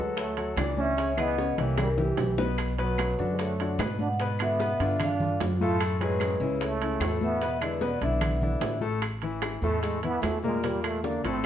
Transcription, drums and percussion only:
0.17 high bongo medium
0.17 high conga soft
0.17 high timbale medium
0.17 maracas medium
0.37 high conga soft
0.37 high timbale medium
0.37 maracas soft
0.57 high bongo medium
0.57 low bongo medium
0.57 high conga medium
0.57 high timbale loud
0.57 low timbale medium
0.57 claves medium
0.57 maracas medium
0.77 high conga medium
0.77 maracas soft
0.97 high bongo medium
0.97 high conga soft
0.97 high timbale medium
0.97 maracas medium
1.17 high bongo soft
1.17 high conga soft
1.17 high timbale medium
1.17 claves medium
1.17 maracas soft
1.38 high bongo medium
1.38 high conga medium
1.38 low timbale medium
1.38 maracas medium
1.58 high bongo soft
1.58 high conga soft
1.58 high timbale medium
1.58 maracas soft
1.78 high bongo loud
1.78 high conga soft
1.78 low conga medium
1.78 high timbale medium
1.78 claves medium
1.78 maracas medium
1.98 low bongo medium
1.98 high conga soft
1.98 low conga medium
1.98 maracas soft
2.17 low bongo medium
2.17 high conga soft
2.17 high timbale medium
2.17 low timbale medium
2.17 maracas medium
2.38 low bongo medium
2.38 high conga medium
2.38 maracas soft
2.58 high bongo medium
2.58 high timbale medium
2.58 claves medium
2.58 maracas medium
2.78 high conga soft
2.78 high timbale medium
2.78 maracas soft
2.98 high bongo medium
2.98 high conga medium
2.98 high timbale loud
2.98 low timbale medium
2.98 claves medium
2.98 maracas medium
3.18 high conga soft
3.18 maracas soft
3.38 high bongo medium
3.38 high conga soft
3.38 high timbale medium
3.38 maracas medium
3.59 high conga soft
3.59 high timbale medium
3.59 maracas soft
3.79 high bongo medium
3.79 low bongo medium
3.79 high conga medium
3.79 high timbale medium
3.79 low timbale medium
3.79 claves medium
3.79 maracas medium
3.99 high conga medium
3.99 maracas soft
4.20 high bongo medium
4.20 high timbale medium
4.20 maracas medium
4.39 high bongo soft
4.39 high conga soft
4.39 high timbale loud
4.39 claves medium
4.39 maracas soft
4.59 high bongo medium
4.59 high conga medium
4.59 low timbale medium
4.59 maracas medium
4.80 high bongo soft
4.80 high conga soft
4.80 high timbale medium
4.80 maracas soft
5.00 high bongo medium
5.00 high conga soft
5.00 low conga medium
5.00 high timbale medium
5.00 claves medium
5.00 maracas medium
5.20 high bongo soft
5.20 high conga soft
5.20 low conga medium
5.20 maracas soft
5.40 high bongo medium
5.40 low bongo medium
5.40 high conga soft
5.40 high timbale medium
5.40 low timbale medium
5.40 maracas medium
5.60 high conga medium
5.60 maracas soft
5.80 high bongo medium
5.80 high conga soft
5.80 high timbale loud
5.80 claves medium
5.80 maracas medium
6.00 high conga soft
6.00 high timbale medium
6.00 maracas soft
6.20 high bongo medium
6.20 high conga medium
6.20 high timbale medium
6.20 low timbale medium
6.20 claves medium
6.20 maracas medium
6.40 high conga soft
6.40 maracas soft
6.60 high bongo medium
6.60 high conga soft
6.60 high timbale medium
6.60 maracas medium
6.80 high conga soft
6.80 high timbale medium
6.80 maracas soft
7.00 high bongo medium
7.00 low bongo medium
7.00 high conga medium
7.00 high timbale loud
7.00 low timbale medium
7.00 claves medium
7.00 maracas medium
7.21 high conga medium
7.21 maracas soft
7.41 high bongo medium
7.41 high conga soft
7.41 high timbale medium
7.41 maracas medium
7.61 high bongo soft
7.61 high conga soft
7.61 high timbale medium
7.61 claves medium
7.61 maracas soft
7.81 high bongo medium
7.81 high conga medium
7.81 low timbale medium
7.81 maracas medium
8.01 high bongo soft
8.01 high conga soft
8.01 high timbale medium
8.01 maracas soft
8.21 high bongo medium
8.21 high conga soft
8.21 low conga medium
8.21 high timbale medium
8.21 claves medium
8.21 maracas medium
8.41 high bongo soft
8.41 high conga soft
8.41 low conga medium
8.41 maracas soft
8.61 high bongo medium
8.61 low bongo medium
8.61 high conga soft
8.61 high timbale medium
8.61 low timbale medium
8.61 maracas medium
8.81 high conga medium
8.81 maracas soft
9.01 high bongo medium
9.01 high conga soft
9.01 high timbale medium
9.01 claves medium
9.01 maracas medium
9.21 high conga soft
9.21 high timbale medium
9.21 maracas soft
9.42 high bongo medium
9.42 high conga medium
9.42 high timbale loud
9.42 low timbale medium
9.42 claves medium
9.42 maracas medium
9.62 high conga soft
9.62 maracas soft
9.83 high bongo medium
9.83 high conga soft
9.83 high timbale medium
9.83 maracas medium
10.03 high conga soft
10.03 high timbale medium
10.03 maracas soft
10.22 high bongo medium
10.22 low bongo medium
10.22 high conga medium
10.22 high timbale medium
10.22 low timbale medium
10.22 claves medium
10.22 maracas medium
10.43 high conga medium
10.43 maracas soft
10.63 high bongo medium
10.63 high conga soft
10.63 high timbale medium
10.63 maracas medium
10.84 high bongo soft
10.84 high conga soft
10.84 high timbale medium
10.84 claves medium
10.84 maracas soft
11.04 high bongo medium
11.04 high conga medium
11.04 low timbale medium
11.04 maracas medium
11.24 high bongo soft
11.24 high conga soft
11.24 high timbale medium
11.24 maracas soft

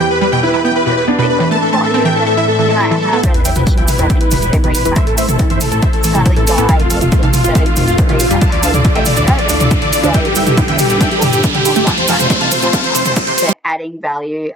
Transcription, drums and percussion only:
3.24 kick loud
3.24 closed hi-hat medium
3.24 cabasa soft
3.34 closed hi-hat soft
3.45 open hi-hat loud
3.45 cabasa medium
3.55 closed hi-hat soft
3.55 mid tom medium
3.55 cabasa soft
3.67 kick loud
3.67 closed hi-hat medium
3.67 cabasa soft
3.78 closed hi-hat soft
3.88 open hi-hat medium
3.88 mid tom medium
3.88 cabasa medium
3.98 closed hi-hat soft
3.98 cabasa soft
4.10 kick loud
4.10 closed hi-hat medium
4.10 cabasa soft
4.21 closed hi-hat soft
4.31 open hi-hat loud
4.31 mid tom medium
4.31 cabasa medium
4.42 closed hi-hat soft
4.42 cabasa soft
4.53 kick loud
4.53 closed hi-hat medium
4.53 cabasa soft
4.64 closed hi-hat soft
4.64 mid tom medium
4.75 open hi-hat medium
4.75 cabasa medium
4.85 closed hi-hat soft
4.85 cabasa medium
4.96 kick loud
4.96 closed hi-hat medium
4.96 cabasa soft
5.07 closed hi-hat soft
5.18 open hi-hat loud
5.18 cabasa medium
5.29 closed hi-hat soft
5.29 mid tom medium
5.29 cabasa medium
5.39 kick loud
5.39 closed hi-hat medium
5.39 cabasa soft
5.50 closed hi-hat soft
5.61 open hi-hat medium
5.61 mid tom medium
5.61 cabasa medium
5.72 closed hi-hat soft
5.72 cabasa medium
5.82 kick loud
5.82 closed hi-hat medium
5.82 cabasa soft
5.93 closed hi-hat soft
6.04 open hi-hat loud
6.04 cabasa medium
6.15 closed hi-hat soft
6.15 mid tom medium
6.15 cabasa medium
6.26 kick loud
6.26 closed hi-hat medium
6.26 cabasa soft
6.36 closed hi-hat soft
6.47 open hi-hat medium
6.47 cabasa medium
6.58 closed hi-hat soft
6.58 cabasa soft
6.69 kick loud
6.69 closed hi-hat medium
6.69 cabasa soft
6.80 closed hi-hat soft
6.90 open hi-hat loud
6.90 cabasa medium
7.01 closed hi-hat soft
7.01 mid tom medium
7.01 cabasa medium
7.12 kick loud
7.12 closed hi-hat medium
7.12 cabasa soft
7.23 closed hi-hat soft
7.33 open hi-hat medium
7.33 mid tom medium
7.33 cabasa medium
7.44 closed hi-hat soft
7.44 cabasa medium
7.55 kick loud
7.55 closed hi-hat medium
7.55 cabasa soft
7.66 closed hi-hat soft
7.76 open hi-hat loud
7.76 mid tom medium
7.76 cabasa loud
7.88 closed hi-hat soft
7.88 cabasa soft
7.98 kick loud
7.98 closed hi-hat medium
7.98 cabasa soft
8.09 closed hi-hat soft
8.09 mid tom medium
8.20 open hi-hat medium
8.20 cabasa medium
8.31 closed hi-hat soft
8.31 cabasa medium
8.41 kick loud
8.41 closed hi-hat medium
8.41 cabasa soft
8.52 closed hi-hat soft
8.63 open hi-hat loud
8.63 cabasa medium
8.74 closed hi-hat soft
8.74 mid tom medium
8.74 cabasa soft
8.85 kick loud
8.85 closed hi-hat medium
8.85 cabasa soft
8.96 closed hi-hat soft
9.05 open hi-hat medium
9.05 mid tom medium
9.05 cabasa medium
9.16 closed hi-hat soft
9.16 cabasa soft
9.27 kick loud
9.27 closed hi-hat medium
9.27 cabasa soft
9.39 closed hi-hat soft
9.49 open hi-hat loud
9.49 cabasa medium
9.60 closed hi-hat soft
9.60 mid tom medium
9.60 cabasa medium
9.71 kick loud
9.71 closed hi-hat medium
9.71 cabasa soft
9.82 closed hi-hat soft
9.93 open hi-hat medium
9.93 cabasa medium
10.04 closed hi-hat soft
10.04 cabasa medium
10.14 kick loud
10.14 closed hi-hat medium
10.14 cabasa soft
10.25 closed hi-hat soft
10.35 open hi-hat loud
10.35 cabasa medium
10.46 closed hi-hat soft
10.46 mid tom medium
10.46 cabasa medium
10.57 kick loud
10.57 closed hi-hat medium
10.57 cabasa soft
10.68 closed hi-hat soft
10.79 open hi-hat medium
10.79 mid tom medium
10.79 cabasa medium
10.90 closed hi-hat soft
10.90 cabasa medium
11.01 kick loud
11.01 closed hi-hat medium
11.01 cabasa soft
11.11 closed hi-hat soft
11.22 open hi-hat loud
11.22 mid tom medium
11.22 cabasa medium
11.33 closed hi-hat soft
11.33 cabasa medium
11.43 kick loud
11.43 closed hi-hat medium
11.43 cabasa soft
11.55 closed hi-hat soft
11.55 mid tom medium
11.65 open hi-hat medium
11.65 cabasa medium
11.76 closed hi-hat soft
11.76 cabasa medium
11.87 kick loud
11.87 closed hi-hat medium
11.87 cabasa soft
11.98 closed hi-hat soft
12.08 open hi-hat loud
12.08 cabasa medium
12.19 closed hi-hat soft
12.19 mid tom medium
12.19 cabasa soft
12.30 kick loud
12.30 closed hi-hat medium
12.30 cabasa soft
12.41 closed hi-hat soft
12.52 open hi-hat medium
12.52 mid tom medium
12.52 cabasa medium
12.62 closed hi-hat soft
12.62 cabasa soft
12.73 kick loud
12.73 closed hi-hat medium
12.73 cabasa soft
12.84 closed hi-hat soft
12.95 open hi-hat loud
12.95 cabasa medium
13.05 closed hi-hat soft
13.05 mid tom medium
13.05 cabasa soft
13.16 kick loud
13.16 closed hi-hat medium
13.16 cabasa soft
13.27 closed hi-hat soft
13.38 open hi-hat medium
13.38 cabasa medium
13.49 closed hi-hat soft
13.49 cabasa soft

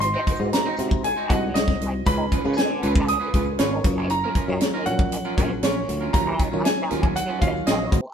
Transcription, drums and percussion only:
0.01 closed hi-hat medium
0.27 kick medium
0.27 closed hi-hat medium
0.53 snare loud
0.53 closed hi-hat medium
0.79 snare soft
0.79 closed hi-hat medium
0.91 kick loud
1.04 closed hi-hat medium
1.30 kick loud
1.30 closed hi-hat medium
1.55 snare loud
1.55 closed hi-hat loud
1.68 kick medium
1.68 snare soft
1.81 closed hi-hat medium
2.06 kick loud
2.06 closed hi-hat medium
2.32 kick loud
2.32 closed hi-hat medium
2.58 snare loud
2.58 closed hi-hat medium
2.83 closed hi-hat medium
2.96 kick loud
3.08 closed hi-hat medium
3.34 kick loud
3.34 closed hi-hat medium
3.59 snare loud
3.59 closed hi-hat loud
3.84 kick loud
3.84 closed hi-hat medium
4.10 closed hi-hat medium
4.35 kick medium
4.35 closed hi-hat medium
4.61 snare loud
4.61 closed hi-hat medium
4.86 closed hi-hat medium
4.99 kick loud
5.12 closed hi-hat medium
5.38 kick loud
5.38 closed hi-hat medium
5.63 snare loud
5.63 closed hi-hat medium
5.89 closed hi-hat medium
6.14 kick loud
6.14 closed hi-hat medium
6.39 kick loud
6.39 closed hi-hat medium
6.65 snare loud
6.65 closed hi-hat medium
6.65 tambourine medium
6.91 snare soft
6.91 closed hi-hat medium
7.03 kick loud
7.16 closed hi-hat loud
7.42 kick medium
7.42 closed hi-hat medium
7.67 snare loud
7.67 closed hi-hat loud
7.67 tambourine medium
7.92 kick loud
7.92 closed hi-hat medium

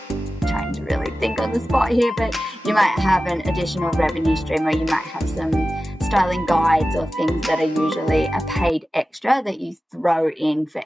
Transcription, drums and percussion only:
0.10 closed hi-hat medium
0.10 high bongo medium
0.10 low bongo medium
0.10 shaker medium
0.26 shaker medium
0.42 kick loud
0.42 shaker medium
0.58 shaker medium
0.74 closed hi-hat medium
0.74 shaker soft
0.90 kick medium
0.90 shaker medium
1.06 cross-stick loud
1.06 high bongo medium
1.06 shaker medium
1.22 high bongo medium
1.22 shaker medium
1.38 cross-stick loud
1.38 closed hi-hat medium
1.38 shaker soft
1.54 shaker medium
1.70 kick medium
1.70 shaker medium
1.85 shaker medium
2.02 closed hi-hat medium
2.02 shaker medium
2.17 kick loud
2.17 cross-stick loud
2.17 shaker medium
2.33 clap loud
2.33 shaker medium
2.49 shaker medium
2.65 closed hi-hat medium
2.65 high bongo medium
2.65 low bongo medium
2.65 shaker medium
2.81 cross-stick medium
2.81 shaker medium
2.97 kick loud
2.97 shaker medium
3.13 shaker medium
3.29 closed hi-hat medium
3.29 shaker soft
3.45 kick medium
3.45 shaker medium
3.61 high bongo medium
3.61 shaker medium
3.77 high bongo medium
3.77 shaker medium
3.93 kick loud
3.93 closed hi-hat medium
3.93 shaker soft
4.09 cross-stick loud
4.09 shaker medium
4.25 kick medium
4.25 shaker medium
4.41 shaker medium
4.57 closed hi-hat medium
4.57 shaker medium
4.73 kick loud
4.73 cross-stick loud
4.73 shaker medium
4.89 cross-stick loud
4.89 clap medium
4.89 shaker medium
5.05 shaker medium
5.21 kick loud
5.21 closed hi-hat medium
5.21 high bongo medium
5.21 low bongo medium
5.21 shaker medium
5.37 shaker medium
5.53 kick loud
5.53 shaker medium
5.69 shaker medium
5.85 closed hi-hat medium
5.85 shaker soft
6.00 kick medium
6.00 shaker medium
6.16 cross-stick loud
6.16 high bongo medium
6.16 shaker medium
6.32 high bongo medium
6.32 shaker medium
6.48 cross-stick loud
6.48 closed hi-hat medium
6.48 shaker soft
6.65 shaker medium
6.80 kick loud
6.80 shaker medium
6.96 shaker medium
7.12 closed hi-hat medium
7.12 shaker medium
7.28 kick loud
7.28 cross-stick loud
7.28 shaker medium
7.44 clap loud
7.44 shaker medium
7.60 shaker medium
7.76 closed hi-hat medium
7.76 high bongo medium
7.76 low bongo medium
7.76 shaker medium
7.92 cross-stick medium
7.92 shaker medium
8.08 kick loud
8.08 shaker medium
8.24 shaker medium
8.40 closed hi-hat medium
8.40 shaker soft
8.56 kick medium
8.56 shaker medium

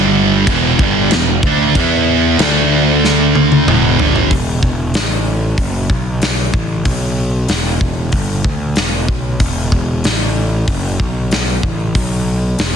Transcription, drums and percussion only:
0.47 kick loud
0.47 crash medium
0.79 kick loud
1.11 snare loud
1.11 crash medium
1.43 kick loud
1.75 kick loud
1.75 crash medium
2.39 snare loud
2.39 crash medium
3.05 snare medium
3.35 high tom medium
3.52 high tom medium
3.68 mid tom medium
3.99 floor tom loud
4.16 floor tom medium
4.31 kick loud
4.31 open hi-hat soft
4.63 kick medium
4.94 snare loud
4.94 open hi-hat medium
5.58 kick loud
5.58 open hi-hat soft
5.90 kick medium
6.22 snare loud
6.22 open hi-hat medium
6.54 kick loud
6.85 kick loud
6.85 open hi-hat medium
7.48 snare loud
7.48 open hi-hat medium
7.81 kick medium
8.12 kick loud
8.12 open hi-hat medium
8.44 kick loud
8.76 snare loud
8.76 open hi-hat soft
9.08 kick loud
9.40 kick loud
9.40 open hi-hat medium
9.72 kick medium
10.04 snare loud
10.04 open hi-hat medium
10.68 kick loud
10.68 open hi-hat soft
11.00 kick medium
11.31 snare loud
11.31 open hi-hat medium
11.63 kick loud
11.95 kick loud
11.95 open hi-hat medium
12.59 snare loud
12.59 open hi-hat medium

